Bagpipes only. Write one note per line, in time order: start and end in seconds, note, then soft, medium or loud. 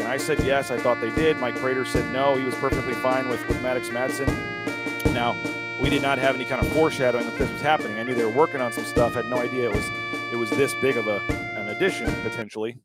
0.00 12.42 A#2 medium
0.00 0.19 G4 medium
0.19 0.78 F4 medium
0.78 2.69 D4 medium
2.69 3.32 D4 medium
2.69 2.73 F4 medium
3.32 3.44 D#4 medium
3.44 3.52 G4 medium
3.52 3.90 F4 loud
3.90 4.29 G4 medium
4.29 4.68 G#4 loud
4.68 7.37 A#4 loud
7.37 7.41 C5 medium
7.41 7.72 A#4 medium
7.72 7.80 D#5 medium
7.80 8.07 D5 medium
8.07 8.11 F5 medium
8.11 8.19 D5 medium
8.19 8.57 C5 medium
8.57 8.97 D5 medium
8.97 9.36 D#5 medium
9.36 9.71 D5 medium
9.71 9.75 F5 loud
9.75 11.31 D5 loud
11.31 12.04 F5 medium
12.04 12.09 G5 medium
12.09 12.42 A#4 medium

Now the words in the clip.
And I said yes, I thought they did. Mike Prater said no, he was perfectly fine with with Maddox Madsen. Now, we did not have any kind of foreshadowing that this was happening. I knew they were working on some stuff, had no idea it was it was this big of a an addition potentially.